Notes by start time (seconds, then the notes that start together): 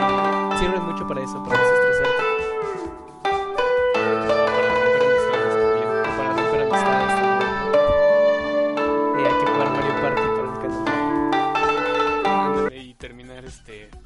Already playing: G3 G4
0.00 D4 G4
0.09 G4
0.18 G4
0.24 G4
0.32 G4
0.51 A4
1.50 B2 B4
1.55 B4
2.05 B4
2.19 A4
3.25 G4
3.56 B4 D5
3.62 B4
3.94 A2 A4
3.98 A4
4.29 D5
4.47 B4
4.54 B4
4.63 B4
4.70 B4
4.75 B4
4.86 B4
5.00 B4
5.18 A4
5.33 A2 A4
5.43 B4
5.48 A4
5.83 A4
5.88 G4
6.04 E4
6.37 A4
6.64 A4
6.70 G3 G4
6.79 G4
6.86 G4
6.92 G4
7.00 G4
7.09 G4
7.17 G4
7.21 G4
7.39 A4
7.73 D3 D5
8.09 A3
8.44 D4
8.77 E4 A4
9.14 B4
9.25 D5
9.30 B4
9.46 A2 A4
9.54 A4
9.60 A4
9.66 A4
9.70 G4
9.75 A4
9.82 A4
9.90 A4 B4
9.97 A4
10.16 A4
10.41 G4
10.63 E4
10.86 D3 D4
11.09 E4
11.32 G4
11.55 A4
11.63 A4
11.69 A4
11.77 A4 B4
11.86 A4
11.94 A4
11.99 A4
12.07 A4
12.22 G3 G4
12.45 A4
12.54 E4